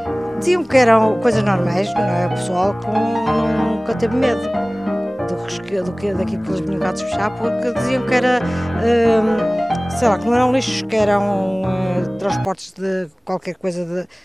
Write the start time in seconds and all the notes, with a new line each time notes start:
0.05 A#1 A#2 D#4 G4 A#4
0.37 D#3 G3 D#4
0.69 A#1 A#2
1.01 F3 A#3 D4 C5
1.22 D#5
1.32 C2 C3 D5
1.54 D#4 G4 C5
1.64 D#3 G3 D#4
1.86 F5
1.95 B1 B2 B4 D#5 G#5
2.30 F#3 A3 D#4 B4 D#5 F#5
2.62 A#1 A#2
2.84 F5
2.95 G#3 A#3 D4 G#5
3.15 A#5
3.26 D#2 D#3 D#5 G5 C6
3.58 G3 A#3 D#4 D#5 G5 A#5
3.90 F1 F2
4.11 A#4
4.21 G#3 A#3 D4 D5
4.43 D#5
4.53 G1 G2 A#4 F5
4.86 G3 A#3 D#4 G4 A#4 D#5
5.07 C5
5.18 A#1 A#2 F4 A#4 D5
5.50 F3 A#3 F4
5.82 F1 F2
6.14 A1 A2
6.47 D#2 D#3
6.68 A#4
6.80 G3 A#3 D#4 D5
6.99 D#5
7.12 A#1 A#2 F5
7.43 G3 A#3 D#4 D#5
7.75 C2 C3 D5
7.97 A#4
8.07 G3 A#3 E4 C5
8.40 F1 F2
8.73 F3 G#3 F4
9.05 A#1 A#2
9.27 B4
9.38 F3 G#3 D4 D#5
9.58 F5
9.70 F1 F2 G5
9.93 F5
10.04 F3 G#3 D4 D5
10.24 F5
10.33 A#1 A#2 A#4
10.67 D#3 G3 D#4
10.99 A#1 A#2
11.31 F3 A#3 D4
11.63 C2 C3
11.84 C5
11.96 D#3 G3 D#4
12.29 B1 B2 G#5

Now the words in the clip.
Diziam que eram coisas normais, não é? O pessoal com, nunca teve medo. do que, do que, daquilo que eles vinham cá despejar, porque diziam que era, hum, sei lá, que não eram lixos, que eram uh, transportes de qualquer coisa de,